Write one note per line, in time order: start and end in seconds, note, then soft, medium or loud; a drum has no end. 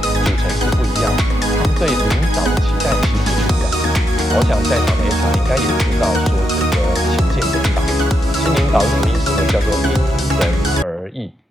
0.00 0.12 G#1 loud
0.00 7.15 D#3 medium
0.00 3.46 G#3 medium
0.00 3.46 B3 medium
0.00 0.12 B3 loud
0.00 0.12 D#4 medium
0.00 3.46 G#4 medium
0.00 0.12 G#4 medium
0.00 0.12 B4 medium
0.00 0.12 D#5 loud
0.00 0.12 D#6 loud
0.00 open hi-hat loud
0.15 0.35 G#1 loud
0.15 0.35 B3 medium
0.15 0.35 D#4 medium
0.15 0.35 G#4 medium
0.15 0.35 B4 medium
0.15 0.35 G#5 medium
0.15 0.35 G#6 medium
0.15 closed hi-hat soft
0.26 kick loud
0.26 clap loud
0.26 closed hi-hat medium
0.38 0.59 G#1 loud
0.38 0.51 B3 loud
0.38 0.51 D#4 medium
0.38 0.51 G#4 medium
0.38 0.51 B4 medium
0.38 0.51 G#5 loud
0.38 0.51 G#6 loud
0.38 closed hi-hat soft
0.49 clap soft
0.49 open hi-hat loud
0.61 0.70 G#1 loud
0.61 0.70 B3 medium
0.61 0.70 D#4 medium
0.61 0.70 G#4 medium
0.61 0.70 B4 medium
0.61 0.70 F#5 medium
0.61 0.70 F#6 medium
0.61 closed hi-hat soft
0.72 0.93 G#1 loud
0.72 0.93 B3 medium
0.72 0.93 D#4 medium
0.72 0.93 G#4 medium
0.72 0.93 B4 medium
0.72 0.93 D#5 medium
0.72 0.93 D#6 medium
0.72 kick loud
0.72 closed hi-hat medium
0.84 open hi-hat medium
0.95 1.05 G#1 medium
0.95 1.05 B3 medium
0.95 1.05 D#4 medium
0.95 1.05 G#4 medium
0.95 1.05 B4 medium
0.95 1.05 D#5 medium
0.95 1.05 D#6 medium
0.95 open hi-hat loud
1.07 1.16 G#1 loud
1.07 1.16 B3 medium
1.07 1.16 D#4 medium
1.07 1.16 G#4 medium
1.07 1.16 B4 medium
1.07 1.16 D#5 loud
1.07 1.16 D#6 loud
1.07 cross-stick medium
1.07 closed hi-hat soft
1.19 1.39 G#1 loud
1.19 1.39 B3 medium
1.19 1.39 D#4 medium
1.19 1.39 G#4 medium
1.19 1.39 B4 medium
1.19 1.39 C#5 loud
1.19 1.39 C#6 loud
1.19 kick loud
1.19 clap loud
1.19 closed hi-hat medium
1.30 cross-stick medium
1.30 closed hi-hat soft
1.42 1.62 G#1 loud
1.42 1.62 B3 medium
1.42 1.62 D#4 medium
1.42 1.62 G#4 medium
1.42 1.62 B4 medium
1.42 1.62 G#5 medium
1.42 1.62 G#6 medium
1.42 open hi-hat loud
1.53 closed hi-hat soft
1.65 1.86 G#1 loud
1.65 1.78 B3 medium
1.65 1.78 D#4 medium
1.65 1.78 G#4 medium
1.65 1.78 B4 medium
1.65 1.78 D#5 loud
1.65 1.78 D#6 loud
1.65 kick loud
1.65 closed hi-hat medium
1.76 cross-stick medium
1.76 open hi-hat medium
1.88 1.97 G#1 loud
1.88 1.97 B3 loud
1.88 1.97 D#4 medium
1.88 1.97 G#4 medium
1.88 1.97 B4 medium
1.88 1.97 D#5 loud
1.88 1.97 D#6 loud
1.88 open hi-hat loud
1.99 2.20 G#1 loud
1.99 2.20 B3 medium
1.99 2.20 D#4 medium
1.99 2.20 G#4 medium
1.99 2.20 B4 medium
1.99 2.20 G#5 medium
1.99 2.20 G#6 medium
1.99 closed hi-hat soft
2.11 kick loud
2.11 clap loud
2.11 closed hi-hat medium
2.22 2.43 G#1 loud
2.22 2.36 B3 loud
2.22 2.36 D#4 medium
2.22 2.36 G#4 medium
2.22 2.36 B4 medium
2.22 2.36 G#5 loud
2.22 2.36 G#6 loud
2.22 clap soft
2.22 closed hi-hat soft
2.34 open hi-hat loud
2.45 2.55 G#1 medium
2.45 2.54 B3 medium
2.45 2.54 D#4 medium
2.45 2.54 G#4 medium
2.45 2.54 B4 medium
2.45 2.54 F#5 loud
2.45 2.54 F#6 medium
2.45 closed hi-hat soft
2.57 2.78 G#1 loud
2.57 2.77 B3 medium
2.57 2.77 D#4 medium
2.57 2.77 G#4 medium
2.57 2.77 B4 medium
2.57 2.77 D#5 medium
2.57 2.77 D#6 medium
2.57 kick loud
2.57 closed hi-hat medium
2.69 closed hi-hat soft
2.80 2.89 G#1 loud
2.80 2.90 B3 medium
2.80 2.90 D#4 medium
2.80 2.90 G#4 medium
2.80 2.90 B4 medium
2.80 2.90 D#5 medium
2.80 2.90 D#6 medium
2.80 open hi-hat loud
2.92 3.01 G#1 loud
2.92 3.00 B3 medium
2.92 3.00 D#4 medium
2.92 3.00 G#4 medium
2.92 3.00 B4 medium
2.92 3.00 D#5 loud
2.92 3.00 D#6 loud
2.92 cross-stick medium
2.92 closed hi-hat soft
3.03 3.24 G#2 loud
3.03 3.24 B3 medium
3.03 3.24 D#4 medium
3.03 3.24 G#4 medium
3.03 3.24 B4 medium
3.03 3.24 C#5 loud
3.03 3.24 C#6 loud
3.03 kick loud
3.03 snare medium
3.03 clap loud
3.03 closed hi-hat medium
3.15 snare medium
3.15 closed hi-hat soft
3.26 3.47 G#1 loud
3.26 3.47 B3 medium
3.26 3.47 D#4 medium
3.26 3.47 G#4 medium
3.26 3.47 B4 medium
3.26 3.47 G#5 loud
3.26 3.47 G#6 medium
3.26 snare medium
3.26 open hi-hat loud
3.38 snare medium
3.38 closed hi-hat soft
3.49 3.70 D#2 loud
3.49 3.58 F#3 medium
3.49 7.15 F#3 medium
3.49 3.58 A#3 medium
3.49 3.63 A#3 loud
3.49 7.15 A#3 medium
3.49 3.63 D#4 medium
3.49 3.58 D#4 medium
3.49 3.63 F#4 medium
3.49 7.15 F#4 medium
3.49 3.63 A#4 medium
3.49 3.58 A#4 loud
3.49 3.63 D#5 loud
3.49 3.63 D#6 loud
3.49 kick loud
3.49 closed hi-hat medium
3.49 ride medium
3.49 crash medium
3.61 cross-stick medium
3.61 closed hi-hat soft
3.72 3.82 D#2 loud
3.72 3.81 A#3 loud
3.72 3.81 D#4 medium
3.72 3.81 F#4 medium
3.72 3.81 A#4 medium
3.72 3.81 D#5 loud
3.72 3.81 D#6 loud
3.72 open hi-hat loud
3.83 4.05 D#2 medium
3.83 4.16 F#3 medium
3.83 4.16 A#3 medium
3.83 4.04 A#3 medium
3.83 4.04 D#4 medium
3.83 4.16 D#4 medium
3.83 4.04 F#4 medium
3.83 4.04 A#4 medium
3.83 4.16 A#4 loud
3.83 4.04 G#5 medium
3.83 4.04 G#6 medium
3.83 closed hi-hat soft
3.95 kick loud
3.95 clap loud
3.95 closed hi-hat medium
3.95 ride medium
4.07 4.28 D#2 medium
4.07 4.20 A#3 loud
4.07 4.20 D#4 medium
4.07 4.20 F#4 medium
4.07 4.20 A#4 medium
4.07 4.20 G#5 loud
4.07 4.20 G#6 loud
4.07 closed hi-hat soft
4.18 4.62 F#3 medium
4.18 4.62 A#3 medium
4.18 4.62 D#4 medium
4.18 4.62 A#4 loud
4.18 clap soft
4.18 open hi-hat loud
4.30 4.39 D#2 loud
4.30 4.39 A#3 medium
4.30 4.39 D#4 medium
4.30 4.39 F#4 medium
4.30 4.39 A#4 medium
4.30 4.39 F#5 medium
4.30 4.39 F#6 medium
4.30 closed hi-hat soft
4.42 4.62 D#2 medium
4.42 4.62 A#3 medium
4.42 4.62 D#4 medium
4.42 4.62 F#4 medium
4.42 4.62 A#4 medium
4.42 4.62 D#5 medium
4.42 4.62 D#6 medium
4.42 kick loud
4.42 closed hi-hat medium
4.42 ride medium
4.53 open hi-hat medium
4.65 4.74 D#2 loud
4.65 4.75 A#3 medium
4.65 4.75 D#4 medium
4.65 4.75 F#4 medium
4.65 4.75 A#4 medium
4.65 4.75 D#5 medium
4.65 4.75 D#6 medium
4.65 open hi-hat loud
4.76 4.85 D#2 loud
4.76 4.85 A#3 medium
4.76 4.85 D#4 medium
4.76 4.85 F#4 medium
4.76 4.85 A#4 medium
4.76 4.85 D#5 loud
4.76 4.85 D#6 loud
4.76 cross-stick medium
4.76 closed hi-hat soft
4.87 5.09 D#2 loud
4.87 4.97 F#3 medium
4.87 4.98 A#3 medium
4.87 5.08 A#3 medium
4.87 5.08 D#4 medium
4.87 4.98 D#4 medium
4.87 5.08 F#4 medium
4.87 5.08 A#4 medium
4.87 4.98 A#4 medium
4.87 5.08 C#5 loud
4.87 5.08 C#6 loud
4.87 kick loud
4.87 clap loud
4.87 closed hi-hat medium
4.87 ride medium
4.99 5.19 F#3 loud
4.99 5.20 A#3 medium
4.99 5.20 D#4 medium
4.99 5.20 A#4 loud
4.99 cross-stick medium
4.99 closed hi-hat soft
5.11 5.32 D#2 loud
5.11 5.31 A#3 medium
5.11 5.31 D#4 medium
5.11 5.31 F#4 medium
5.11 5.31 A#4 medium
5.11 5.31 G#5 medium
5.11 5.31 G#6 medium
5.11 open hi-hat loud
5.22 5.31 F#3 medium
5.22 5.31 A#3 medium
5.22 5.31 D#4 medium
5.22 5.31 A#4 medium
5.22 closed hi-hat soft
5.33 5.55 D#2 loud
5.33 5.42 F#3 medium
5.33 5.42 A#3 medium
5.33 5.47 A#3 loud
5.33 5.47 D#4 medium
5.33 5.43 D#4 medium
5.33 5.47 F#4 medium
5.33 5.47 A#4 medium
5.33 5.43 A#4 loud
5.33 5.47 D#5 loud
5.33 5.47 D#6 loud
5.33 kick loud
5.33 closed hi-hat medium
5.33 ride medium
5.46 cross-stick medium
5.46 open hi-hat medium
5.57 5.66 D#2 loud
5.57 5.66 A#3 loud
5.57 5.66 D#4 medium
5.57 5.66 F#4 medium
5.57 5.66 A#4 medium
5.57 5.66 D#5 loud
5.57 5.66 D#6 loud
5.57 open hi-hat loud
5.68 5.89 D#2 loud
5.68 6.00 F#3 medium
5.68 6.00 A#3 medium
5.68 5.89 A#3 medium
5.68 6.00 D#4 medium
5.68 5.89 D#4 medium
5.68 5.89 F#4 medium
5.68 5.89 A#4 medium
5.68 6.01 A#4 loud
5.68 5.89 G#5 medium
5.68 5.89 G#6 medium
5.80 kick loud
5.80 clap loud
5.80 closed hi-hat medium
5.80 ride medium
5.92 6.12 D#2 loud
5.92 6.05 A#3 loud
5.92 6.05 D#4 medium
5.92 6.05 F#4 medium
5.92 6.05 A#4 medium
5.92 6.05 G#5 loud
5.92 6.05 G#6 loud
5.92 clap soft
5.92 closed hi-hat soft
6.03 6.46 F#3 loud
6.03 6.46 A#3 medium
6.03 6.47 D#4 medium
6.03 6.47 A#4 loud
6.03 open hi-hat loud
6.15 6.24 D#2 loud
6.15 6.24 A#3 medium
6.15 6.24 D#4 medium
6.15 6.24 F#4 medium
6.15 6.24 A#4 medium
6.15 6.24 F#5 loud
6.15 6.24 F#6 medium
6.15 closed hi-hat soft
6.26 6.47 D#2 loud
6.26 6.47 A#3 medium
6.26 6.47 D#4 medium
6.26 6.47 F#4 medium
6.26 6.47 A#4 medium
6.26 6.47 D#5 medium
6.26 6.47 D#6 medium
6.26 kick loud
6.26 closed hi-hat medium
6.26 ride medium
6.38 closed hi-hat soft
6.49 6.59 D#2 loud
6.49 6.59 A#3 medium
6.49 6.59 D#4 medium
6.49 6.59 F#4 medium
6.49 6.59 A#4 medium
6.49 6.59 D#5 medium
6.49 6.59 D#6 medium
6.49 open hi-hat loud
6.61 6.70 D#2 loud
6.61 6.70 A#3 medium
6.61 6.70 D#4 medium
6.61 6.70 F#4 medium
6.61 6.70 A#4 medium
6.61 6.70 D#5 loud
6.61 6.70 D#6 loud
6.61 cross-stick medium
6.61 closed hi-hat soft
6.72 6.93 D#2 loud
6.72 6.82 F#3 medium
6.72 6.82 A#3 medium
6.72 6.93 A#3 medium
6.72 6.93 D#4 medium
6.72 6.82 D#4 medium
6.72 6.93 F#4 medium
6.72 6.93 A#4 medium
6.72 6.83 A#4 medium
6.72 6.93 C#5 loud
6.72 6.93 C#6 loud
6.72 kick loud
6.72 clap loud
6.72 closed hi-hat medium
6.72 ride medium
6.83 7.04 F#3 medium
6.83 7.04 A#3 medium
6.83 7.04 D#4 medium
6.83 7.05 A#4 loud
6.83 cross-stick medium
6.83 closed hi-hat soft
6.95 7.16 D#2 loud
6.95 7.16 A#3 medium
6.95 7.16 D#4 medium
6.95 7.16 F#4 medium
6.95 7.16 A#4 medium
6.95 7.16 G#5 medium
6.95 7.16 G#6 medium
6.95 open hi-hat loud
7.07 7.16 F#3 medium
7.07 7.16 A#3 medium
7.07 7.16 D#4 medium
7.07 7.16 A#4 medium
7.07 closed hi-hat soft
7.18 7.39 C#2 loud
7.18 10.83 C#3 medium
7.18 7.27 E3 medium
7.18 10.83 E3 medium
7.18 7.27 G#3 medium
7.18 9.01 G#3 medium
7.18 7.32 C#4 loud
7.18 7.27 C#4 medium
7.18 10.83 E4 medium
7.18 7.32 E4 medium
7.18 7.32 G#4 medium
7.18 7.27 G#4 loud
7.18 7.32 C#5 medium
7.18 7.32 E5 loud
7.18 7.32 E6 loud
7.18 kick loud
7.18 closed hi-hat medium
7.18 ride medium
7.30 cross-stick medium
7.30 closed hi-hat soft
7.42 7.51 C#2 loud
7.42 7.50 C#4 loud
7.42 7.50 E4 medium
7.42 7.50 G#4 medium
7.42 7.50 C#5 medium
7.42 7.50 E5 loud
7.42 7.50 E6 loud
7.42 open hi-hat loud
7.53 7.74 C#2 loud
7.53 7.85 E3 medium
7.53 7.85 G#3 medium
7.53 7.74 C#4 medium
7.53 7.85 C#4 medium
7.53 7.74 E4 medium
7.53 7.74 G#4 medium
7.53 7.85 G#4 loud
7.53 7.74 C#5 medium
7.53 7.74 G#5 medium
7.53 7.74 G#6 medium
7.53 closed hi-hat soft
7.65 kick loud
7.65 clap loud
7.65 closed hi-hat medium
7.65 ride medium
7.76 7.97 C#2 loud
7.76 7.90 C#4 loud
7.76 7.90 E4 medium
7.76 7.90 G#4 medium
7.76 7.90 C#5 medium
7.76 7.90 G#5 loud
7.76 7.90 G#6 loud
7.76 closed hi-hat soft
7.87 8.31 E3 loud
7.87 8.31 G#3 medium
7.87 8.31 C#4 medium
7.87 8.32 G#4 loud
7.87 clap soft
7.87 open hi-hat loud
7.99 8.09 C#2 medium
7.99 8.08 C#4 medium
7.99 8.08 E4 medium
7.99 8.08 G#4 medium
7.99 8.08 C#5 medium
7.99 8.08 F#5 medium
7.99 8.08 F#6 medium
7.99 closed hi-hat soft
8.11 8.32 C#2 loud
8.11 8.31 C#4 medium
8.11 8.31 E4 medium
8.11 8.31 G#4 medium
8.11 8.31 C#5 medium
8.11 8.31 E5 medium
8.11 8.31 E6 medium
8.11 kick loud
8.11 closed hi-hat medium
8.11 ride medium
8.22 open hi-hat medium
8.34 8.43 C#2 loud
8.34 8.44 C#4 medium
8.34 8.44 E4 medium
8.34 8.44 G#4 medium
8.34 8.44 C#5 medium
8.34 8.44 E5 medium
8.34 8.44 E6 medium
8.34 open hi-hat loud
8.45 8.55 C#2 loud
8.45 8.54 C#4 medium
8.45 8.54 E4 medium
8.45 8.54 G#4 medium
8.45 8.54 C#5 medium
8.45 8.54 E5 loud
8.45 8.54 E6 loud
8.45 cross-stick medium
8.45 closed hi-hat soft
8.57 8.78 C#2 loud
8.57 8.67 E3 medium
8.57 8.67 G#3 medium
8.57 8.77 C#4 loud
8.57 8.67 C#4 medium
8.57 8.77 E4 medium
8.57 8.77 G#4 medium
8.57 8.67 G#4 medium
8.57 8.77 C#5 medium
8.57 8.77 D#5 loud
8.57 8.77 D#6 loud
8.57 kick loud
8.57 clap loud
8.57 closed hi-hat medium
8.57 ride medium
8.68 8.89 E3 medium
8.68 8.89 G#3 medium
8.68 8.89 C#4 medium
8.68 8.89 G#4 loud
8.68 cross-stick medium
8.68 closed hi-hat soft
8.80 9.01 C#2 loud
8.80 9.00 C#4 medium
8.80 9.00 E4 medium
8.80 9.00 G#4 medium
8.80 9.00 C#5 medium
8.80 9.00 G#5 loud
8.80 9.00 G#6 medium
8.80 open hi-hat loud
8.91 9.00 E3 medium
8.91 9.00 G#3 medium
8.91 9.01 C#4 medium
8.91 9.01 G#4 medium
9.03 9.24 C#2 loud
9.03 9.11 E3 medium
9.03 10.83 F#3 medium
9.03 9.12 G#3 medium
9.03 9.17 C#4 loud
9.03 9.12 C#4 medium
9.03 9.17 E4 medium
9.03 9.17 G#4 medium
9.03 9.12 G#4 loud
9.03 9.17 C#5 medium
9.03 9.17 E5 loud
9.03 9.17 E6 loud
9.03 kick loud
9.03 closed hi-hat medium
9.03 ride medium
9.15 cross-stick medium
9.15 open hi-hat medium
9.26 9.35 C#2 loud
9.26 9.35 C#4 loud
9.26 9.35 E4 medium
9.26 9.35 G#4 medium
9.26 9.35 C#5 medium
9.26 9.35 E5 loud
9.26 9.35 E6 loud
9.26 open hi-hat loud
9.37 9.59 C#2 loud
9.37 9.69 E3 medium
9.37 9.70 G#3 medium
9.37 9.58 C#4 medium
9.37 9.70 C#4 medium
9.37 9.58 E4 medium
9.37 9.58 G#4 medium
9.37 9.70 G#4 loud
9.37 9.58 C#5 medium
9.37 9.58 G#5 medium
9.37 9.58 G#6 medium
9.49 kick loud
9.49 clap loud
9.49 closed hi-hat medium
9.49 ride medium
9.61 9.82 C#2 loud
9.61 9.74 C#4 loud
9.61 9.74 E4 medium
9.61 9.74 G#4 medium
9.61 9.74 C#5 medium
9.61 9.74 G#5 loud
9.61 9.74 G#6 loud
9.61 clap soft
9.61 closed hi-hat soft
9.72 10.16 E3 medium
9.72 10.16 G#3 medium
9.72 10.16 C#4 medium
9.72 10.16 G#4 loud
9.72 open hi-hat loud
9.84 9.93 C#2 medium
9.84 9.93 C#4 medium
9.84 9.93 E4 medium
9.84 9.93 G#4 medium
9.84 9.93 C#5 medium
9.84 9.93 F#5 medium
9.84 9.93 F#6 medium
9.84 closed hi-hat soft
9.95 10.28 C#2 loud
9.95 10.16 C#4 medium
9.95 10.16 E4 medium
9.95 10.16 G#4 medium
9.95 10.16 C#5 medium
9.95 10.16 E5 medium
9.95 10.16 E6 medium
9.95 kick loud
9.95 closed hi-hat medium
9.95 ride medium
10.07 closed hi-hat soft
10.19 open hi-hat loud
10.30 10.39 C#2 loud
10.30 10.39 C#4 medium
10.30 10.39 E4 medium
10.30 10.39 G#4 medium
10.30 10.39 C#5 medium
10.30 10.39 E5 medium
10.30 10.39 E6 medium
10.30 cross-stick medium
10.30 closed hi-hat soft
10.41 10.62 C#2 loud
10.41 10.83 E3 medium
10.41 10.83 G#3 medium
10.41 10.61 C#4 medium
10.41 10.83 C#4 medium
10.41 10.61 E4 medium
10.41 10.61 G#4 medium
10.41 10.83 G#4 medium
10.41 10.61 C#5 medium
10.41 10.61 G#5 medium
10.41 10.61 G#6 medium
10.41 kick loud
10.41 clap loud
10.41 closed hi-hat medium
10.41 ride medium
10.53 cross-stick medium
10.53 closed hi-hat soft
10.65 10.74 C#2 loud
10.65 10.75 C#4 medium
10.65 10.75 E4 medium
10.65 10.75 G#4 medium
10.65 10.75 C#5 medium
10.65 10.75 F#5 loud
10.65 10.75 F#6 medium
10.65 open hi-hat loud
10.76 10.83 C#2 loud
10.76 10.83 C#4 medium
10.76 10.83 E4 medium
10.76 10.83 G#4 medium
10.76 10.83 C#5 medium
10.76 10.83 G#5 loud
10.76 10.83 G#6 loud
10.76 closed hi-hat soft